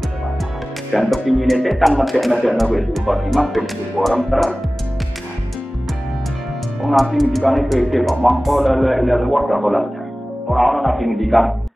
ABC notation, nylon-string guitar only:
X:1
M:4/4
L:1/8
Q:"Swing 16ths" 1/4=82
K:Bb
V:1 name="Nylon-string guitar"
_D, [_C_F_G]2 [CFG] F G C [CFG] | G,, [F,B,C]2 [F,B,C] B, C F, [F,B,C] | C, [F,B,E]2 [F,B,E] B, E F, [F,B,E] | z F, [F,_A,_D]4 A,2 |]